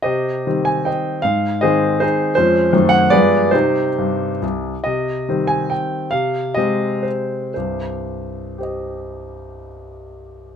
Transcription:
0.02 C3 G4 C5 D#5
0.47 D#3 G3 C4
0.65 G#5
0.85 C5 D#5 G5
1.22 G#2 F5
1.61 D#3 G#3 C4 G#4 C5 D#5
2.00 D#4 G#4 C5
2.35 F2 F3 G#3 C#4 C5
2.73 F#2 D#3 A3 C4
2.89 F#5
3.10 G2 F3 G#3 B3 G#4 B4 D5
3.51 C3 G3 C4 D#4 G4 C5
3.98 G2
4.42 C2
4.84 C3 D#5
5.29 D#3 G3 C4
5.47 G#5
5.70 G5
6.11 C3 F5
6.54 C3 G#3 C4 D#5
7.03 C5
7.54 C2 G2 C5
8.58 G4 C5
8.63 D#5

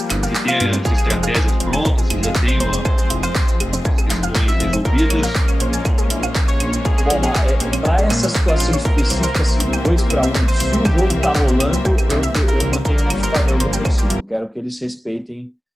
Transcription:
0.10 G1 F3 G3 A#3 E4 E5, clap, open hi-hat, claves
0.23 F5 F6, shaker
0.35 G4 G5, clap, shaker
0.48 F4 F5, claves, shaker
0.60 G2 F3 G3 A#3 F4 F5, open hi-hat
0.73 C4 C5, shaker
0.85 F3 G#3 C4 F4 G#4 F5 G#5, kick, shaker
0.98 claves, shaker
1.10 F1 C5 C6, open hi-hat
1.23 F3 G#3 C4 G#4 F5 G#5 F6, shaker
1.35 C5, kick, clap, claves, shaker
1.48 C5 C6, shaker
1.60 F1 C5 C6, open hi-hat
1.73 G#5 G#6, claves, shaker
1.85 C5 C6, kick, shaker
1.98 G#4 G#5, shaker
2.10 F1 E4 E5, open hi-hat, claves
2.23 F5 F6, shaker
2.35 C5 C6, kick, clap, shaker
2.48 C5 C6, claves, shaker
2.60 F1 C5 C6, open hi-hat
2.73 C4 C5, shaker
2.85 F3 G#3 C4 C5 G#5 C6 G#6, kick, claves, shaker
2.98 G#4 G#5, shaker
3.10 F1 E4 E5, open hi-hat
3.23 F3 G#3 C4 C5 F5 C6 F6, claves, shaker
3.35 G4 G5, kick, clap, shaker
3.48 C5 C6, shaker
3.60 F1 G4 G5, open hi-hat, claves
3.73 C4 C5, shaker
3.85 G#5 G#6, kick, shaker
3.98 G#4 G#5, claves, shaker
4.10 F1 E4 E5, clap, open hi-hat
4.23 F5 F6, shaker
4.35 G4 G5, kick, clap, claves, shaker
4.48 F4 E5 F5 E6, shaker
4.60 F1 F4 F5, open hi-hat
4.73 C4 C5, claves, shaker
4.85 G#3 A#3 C#4 F4 A#4 C5 C#5 F5 A#5, kick, shaker
4.98 shaker
5.10 A#1 C#5 C#6, open hi-hat, claves
5.23 G#3 A#3 C#4 A#4 F5 A#5 F6, shaker
5.35 C5 C6, kick, clap, shaker
5.48 C#5 C#6, claves, shaker
5.60 A#1 C5 C6, open hi-hat
5.73 G#5 G#6, shaker
5.85 C5 C6, kick, claves, shaker
5.98 G#4 G#5, shaker
6.10 A#1 E4 E5, open hi-hat
6.23 F5 F6, claves, shaker
6.35 C5 C6, kick, clap, shaker
6.48 C#5 C#6, shaker
6.60 A#1 C5 C6, open hi-hat, claves
6.73 C4 C5, shaker
6.85 G#3 A#3 C#4 G#4 G#5 G#6, kick, shaker
6.98 G#4 G#5, claves, shaker
7.10 A#1 E4 E5, open hi-hat
7.23 G#3 A#3 C#4 G#4 F5 G#5 F6, shaker
7.35 G4, kick, clap, claves, shaker
7.48 C#5 C#6, shaker
7.60 A#1 G4 G5, open hi-hat
7.73 C4 C5, open hi-hat, claves, shaker
7.85 G#5 G#6, kick, shaker
7.98 G#4 G#5, shaker
8.10 A#2 C4 C5, clap, open hi-hat, claves
8.23 F4 F5, shaker
8.35 C5 C6, kick, clap, shaker
8.48 F4 F5 F6, claves, shaker
8.60 A#1 F5 F6, open hi-hat
8.73 C#5 C#6, shaker
8.85 E3 A#3 C4 E4 G4 A#4 E5 A#5, kick, shaker
8.98 claves, shaker
9.10 C2 C5 C6, open hi-hat
9.23 E3 A#3 C4 A#4 C5 A#5 C6, shaker
9.35 C5 C6, kick, clap, claves, shaker
9.48 C5 C6, shaker
9.60 C2 C5 C6, open hi-hat
9.73 G5 G6, claves, shaker
9.85 C5 C6, kick, shaker
9.98 G4 G5, shaker
10.10 C2 E4 E5, open hi-hat, claves
10.23 E5 E6, shaker
10.35 C5 C6, kick, clap, shaker
10.48 C5 C6, claves, shaker
10.60 C2 C5 C6, open hi-hat
10.73 C4 C5, shaker
10.85 E3 A#3 C4 G4 G5 G6, kick, claves, shaker
10.98 G4 G5, shaker
11.10 C2 E4 E5, open hi-hat
11.23 E3 A#3 C4 G4 E5 G5 E6, claves, shaker
11.35 G4 G5, kick, clap, shaker
11.48 C5 C6, shaker
11.60 C2 G4 G5, open hi-hat, claves
11.73 C4 C5, shaker
11.85 G5 G6, kick, shaker
11.98 G4 G5, claves, shaker
12.10 C2 E4 E5, clap, open hi-hat
12.23 E5 E6, shaker
12.35 G4, kick, clap, claves, shaker
12.48 E4 A#4 E5 A#5, shaker
12.60 C2 E4 E5, open hi-hat
12.73 C4 C5, claves, shaker
12.85 F3 G3 A#3 D4 F4 A#4 F5 A#5, kick, shaker
12.98 shaker
13.10 G1 C#5 C#6, open hi-hat, claves
13.23 F3 G3 A#3 A#4 C5 A#5 C6, shaker
13.35 C5 C6, kick, clap, shaker
13.48 C#5 C#6, claves, shaker
13.60 G1 C5 C6, open hi-hat
13.73 G5 G6, shaker
13.85 C5 C6, kick, claves, shaker
13.98 G4 G5, shaker
14.10 G1 E4 E5, open hi-hat

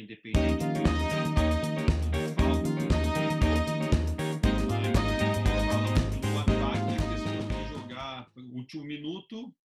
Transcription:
0.33 D#2 F3 A#3 C#4 D#4 G4 C#5 D#5, kick, closed hi-hat, muted conga, low conga
0.49 muted clean electric guitar stroke, closed hi-hat
0.60 D#3 F4 F5, muted clean electric guitar stroke, closed hi-hat, muted conga
0.75 A#3 D#4 G4 C#5, closed hi-hat, high conga
0.85 D#2 D#4 D#5, kick, snare
0.99 muted clean electric guitar stroke, closed hi-hat, high conga
1.10 D#3 A#3 D#4 G4 D#5, closed hi-hat, low conga
1.25 D#3, muted clean electric guitar stroke, closed hi-hat
1.36 D#2 A#3 D#4 G4 C#5 D#5, kick, closed hi-hat, muted conga
1.51 muted clean electric guitar stroke, closed hi-hat
1.62 D#3, muted clean electric guitar stroke, closed hi-hat, muted conga, high conga
1.77 A#3 D#4 G4 C#5, closed hi-hat, high conga
1.88 D#2, kick, snare
2.02 muted clean electric guitar stroke, closed hi-hat
2.12 D#3 A#3 D#4 G4 C#5, open hi-hat
2.27 muted clean electric guitar stroke, closed hi-hat
2.37 D#2 F3 A#3 C#4 D#4 G4 C#5 D#5, kick, closed hi-hat, muted conga, low conga
2.52 muted clean electric guitar stroke, closed hi-hat
2.64 D#3 F4 F5, muted clean electric guitar stroke, closed hi-hat
2.77 A#3 D#4 G4 C#5, closed hi-hat, high conga
2.89 D#2 D#4 D#5, muted clean electric guitar stroke, kick, snare
3.04 muted clean electric guitar stroke, closed hi-hat, high conga
3.15 D#3 A#3 D#4 G4 D#5, closed hi-hat, muted conga, low conga
3.29 D#3, muted clean electric guitar stroke, closed hi-hat
3.41 D#2 A#3 D#4 G4 C#5 D#5, kick, closed hi-hat, muted conga
3.55 muted clean electric guitar stroke, closed hi-hat
3.66 D#3, muted clean electric guitar stroke, closed hi-hat, muted conga, high conga
3.80 A#3 D#4 G4 C#5, closed hi-hat, high conga
3.92 D#2, kick, snare, muted conga
4.07 muted clean electric guitar stroke, closed hi-hat
4.18 D#3 A#3 D#4 G4 C#5, open hi-hat, muted conga
4.32 muted clean electric guitar stroke, closed hi-hat
4.43 G#1 G#3 A#3 C4 D#4 G4 C5 D#5, kick, closed hi-hat, muted conga, low conga
4.58 muted clean electric guitar stroke, snare, closed hi-hat
4.69 G#2 F4 F5, muted clean electric guitar stroke, closed hi-hat, muted conga
4.84 G#3 D#4 G4 C5, closed hi-hat, high conga
4.94 G#1 D#4 D#5, muted clean electric guitar stroke, kick, snare, clap
5.08 muted clean electric guitar stroke, closed hi-hat, high conga
5.19 G#2 G#3 D#4 G4 D#5, closed hi-hat, low conga
5.34 G#2, muted clean electric guitar stroke, closed hi-hat
5.45 G#1 G#3 D#4 G4 C5 D#5, kick, closed hi-hat, muted conga
5.59 muted clean electric guitar stroke, closed hi-hat
5.70 G#2, muted clean electric guitar stroke, clap, closed hi-hat, high conga
5.84 G#3 D#4 G4 C5, closed hi-hat, high conga
5.96 G#1, kick, snare, clap, muted conga
6.12 muted clean electric guitar stroke, closed hi-hat
6.23 G#2 G#3 D#4 G4 C5, open hi-hat
6.37 muted clean electric guitar stroke, closed hi-hat
6.47 G#1 G#3 A#3 C4 D#4 G4 C5 D#5, kick, snare, low conga
6.63 muted clean electric guitar stroke
6.73 G#2 F4 F5, muted clean electric guitar stroke, snare, muted conga
6.88 G#3 D#4 G4 C5, snare, high conga
6.99 G#1 D#4 D#5, muted clean electric guitar stroke, kick, snare, clap
7.14 muted clean electric guitar stroke, high conga
7.25 G#2 G#3 D#4 G4 D#5, snare, muted conga, low conga
7.39 G#2, muted clean electric guitar stroke, snare
7.50 G#1 G#3 D#4 G4 C5 D#5, kick, snare, muted conga, high conga
7.64 muted clean electric guitar stroke
7.75 G#2, muted clean electric guitar stroke, snare, clap, high conga
7.90 G#3 D#4 G4 C5, snare, high conga
8.01 G#1, kick, snare, clap
8.15 G#3 D#4 G4 C5
8.26 G#2, muted clean electric guitar stroke, snare, muted conga
8.40 muted clean electric guitar stroke, snare

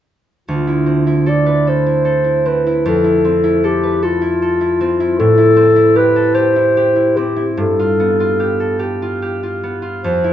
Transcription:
0.48 D2 F4
0.67 E4
0.86 C4
1.07 E4
1.26 A4 D5
1.46 B4
1.67 A4 C5
1.87 E4
2.05 A4
2.24 E4
2.46 C4 B4
2.67 E4
2.86 F2 A4
3.04 E4
3.25 C4
3.44 E4
3.64 G4 A4
3.83 B4
4.03 F4 A4
4.22 E4
4.42 A4
4.61 E4
4.81 C4
5.00 E4
5.19 A2 A4
5.38 E4
5.57 C4
5.76 E4
5.96 G4 B4
6.16 A4
6.34 G4 C5
6.56 E4
6.77 G4
6.96 E4
7.17 C4 G4
7.36 E4
7.57 G2 A4
7.79 F4
8.00 B3
8.20 F4
8.40 G4
8.60 A4
8.79 G4
9.02 F4
9.22 G4
9.43 F4
9.63 B3
9.82 F4
10.04 F2 C5
10.24 E4

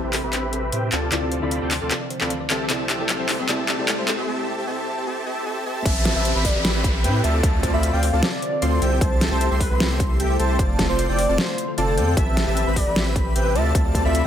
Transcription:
Already playing: A3 C4 E4 G4 B4, riser
0.03 A1 C4 G4 B4 E5 B5
0.13 A4, clap, open hi-hat
0.23 A1 C4 G4 B4 E5 B5
0.33 C5, clap, closed hi-hat
0.43 B4
0.52 A4, closed hi-hat
0.63 G4
0.72 A2 C4 G4 B4 C5 E5 G5, closed hi-hat
0.82 B4
0.92 D2 D3 F3 C4 F4 A4 D5 A5, clap, closed hi-hat
1.02 A4
1.11 D2 D3 C4 E4 F4 A4 D5 F5 A5, clap, closed hi-hat
1.22 D5
1.32 C5, closed hi-hat
1.40 D2 D3 C4 E4 F4 A4 D5 B5
1.51 F5, closed hi-hat
1.62 D2 C4 F4 A4 D5 G5
1.71 C5, clap, open hi-hat
1.81 D2 C4 F4 A4 D5 A5
1.91 F5, clap, closed hi-hat
2.01 D5
2.10 C5, closed hi-hat
2.20 D2 C4 F4 A4 D5 B5, clap
2.30 F5, closed hi-hat
2.40 D5
2.50 C2 C3 A3 C4 E4 G4 A4 E5 A5, clap, closed hi-hat
2.60 G4
2.69 C2 C3 C4 E4 G4 A4 D5 E5 A5, clap, closed hi-hat
2.80 C5
2.89 A4, clap, closed hi-hat
2.98 C2 C3 C4 E4 G4 A4 E5 A5
3.02 D5
3.09 E5, clap, closed hi-hat
3.19 C2 C4 G4 A4 C5 E5 C6
3.29 A4, clap, open hi-hat
3.39 C2 C4 G4 A4 E5 C6
3.48 C2 C3 C4 E4 G4 A4 D5 E5 A5, clap, closed hi-hat
3.59 C5
3.68 A4, clap, closed hi-hat
3.77 C2 C3 C4 E4 G4 A4 E5 A5
3.81 D5
3.88 E5, clap, closed hi-hat
3.98 C2 C4 G4 A4 C5 E5 C6
4.08 A4, clap, closed hi-hat
4.18 C2 C4 G4 A4 E5 C6
4.28 C4 G4 A4 E5 A5
4.58 C4 G4 A4 E5 A5
4.67 C4 G4 A4 E5 A5
4.97 C4 G4 A4 E5 A5
5.06 C4 G4 A4 E5 A5
5.26 C4 G4 A4 E5 A5
5.46 C4 G4 A4 E5 A5
5.66 C4 G4 A4 E5 A5
5.85 A1 C4 G4 B4 C5 E5 A5, kick, closed hi-hat, crash, downlifter
5.96 B4
6.05 A4, snare, closed hi-hat
6.15 A1 C4 G4 B4 E5 A5
6.25 C5, closed hi-hat
6.35 A1 C4 G4 B4 E5 B5
6.44 A4 D5, kick, open hi-hat
6.55 A1 C4 G4 B4 E5 B5
6.64 C5, snare, closed hi-hat
6.75 B4
6.84 A4, kick, closed hi-hat
6.94 G4
7.04 A2 C4 G4 B4 C5 E5 G5, closed hi-hat
7.14 B4
7.23 D2 D3 C4 F4 A4 C5 D5 E5 A5, closed hi-hat
7.34 A4
7.43 D2 C4 F4 A4 D5 F5 A5, kick, closed hi-hat
7.54 D5
7.63 C5, kick, closed hi-hat
7.73 D2 C4 F4 A4 D5 E5 B5
7.83 F5, closed hi-hat
7.93 D2 C4 F4 A4 D5 F5 G5
8.03 C5, open hi-hat
8.13 D2 C4 F4 A4 D5 A5
8.22 D5 F5, snare, closed hi-hat
8.33 D5
8.42 C5, closed hi-hat
8.52 A4
8.62 D2 C4 F4 A4 C5 D5 F5 C6, closed hi-hat
8.72 D5
8.81 C2 C3 A3 C4 E4 G4 A4 E5 G5, closed hi-hat
8.92 G4
9.01 C2 C4 G4 A4 C5 E5 A5, kick, closed hi-hat
9.11 C5
9.21 A4, snare, closed hi-hat
9.31 C2 C4 G4 A4 C5 E5 A5
9.40 E5, closed hi-hat
9.51 C2 C4 G4 A4 C5 E5 C6
9.60 A4 B4, kick, open hi-hat
9.71 C2 C4 G4 A4 E5 C6
9.80 E5, snare, closed hi-hat
9.90 C5
10.00 A4, kick, closed hi-hat
10.10 G4
10.20 C2 C4 G4 A4 E5 G5, closed hi-hat
10.30 C5
10.39 C2 C4 G4 A4 C5 E5 A5, closed hi-hat
10.50 G4
10.59 F1 D3 C4 F4 A4 D5 F5 A5, kick, closed hi-hat
10.69 D5
10.79 C5, kick, snare, closed hi-hat
10.89 F1 C4 F4 A4 C5 D5 C6
10.98 F5, closed hi-hat
11.09 F1 C4 F4 A4 D5 G5
11.18 C5, open hi-hat
11.29 F1 C4 F4 A4 D5 A5
11.38 C5 F5, snare, closed hi-hat
11.48 D5
11.58 C5, closed hi-hat
11.68 A4
11.78 F1 C4 F4 A4 D5 F5 A5, closed hi-hat
11.88 D5
11.97 F2 C4 F4 A4 C5 D5 G5, closed hi-hat
12.08 A4
12.17 A1 C4 G4 B4 C5 E5 A5, kick, closed hi-hat
12.27 B4
12.37 A4, snare, closed hi-hat
12.47 A1 C4 G4 B4 E5 A5
12.56 C5, closed hi-hat
12.67 A1 C4 G4 B4 E5 B5
12.76 A4 D5, kick, open hi-hat
12.87 A1 C4 G4 B4 E5 B5
12.96 C5, snare, closed hi-hat
13.06 B4
13.16 A4, kick, closed hi-hat
13.26 G4
13.35 A1 C4 G4 B4 C5 E5 G5, closed hi-hat
13.46 B4
13.55 D2 D3 C4 F4 A4 C5 D5 E5 A5, closed hi-hat
13.66 A4
13.75 D2 C4 F4 A4 D5 F5 A5, kick, closed hi-hat
13.85 D5
13.95 C5, kick, closed hi-hat
14.05 D2 C4 F4 A4 D5 E5 B5
14.14 F5, closed hi-hat

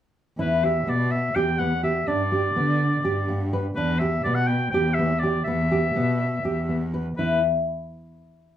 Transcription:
0.38 E2 E4 B4
0.64 G4 E5
0.87 B2 B3 D5
1.11 E5
1.35 E2 G4 G5
1.58 B3 F#5
1.83 G4 E5
2.07 G2 D4 D5
2.32 G4
2.56 D3 B3
3.04 G2 G4
3.29 B3
3.53 B4
3.76 E2 D4 B4
3.99 G4 E5
4.24 B2 B3 D5
4.35 F#5
4.47 G5
4.71 E2 G4 G5
4.94 E5
4.99 B3
5.19 D5
5.23 G4
5.44 E2 B3 E5
5.72 G4
5.96 B2 B3
6.44 E2 G4
6.69 B3
6.94 B4
7.17 E2 E4 B4

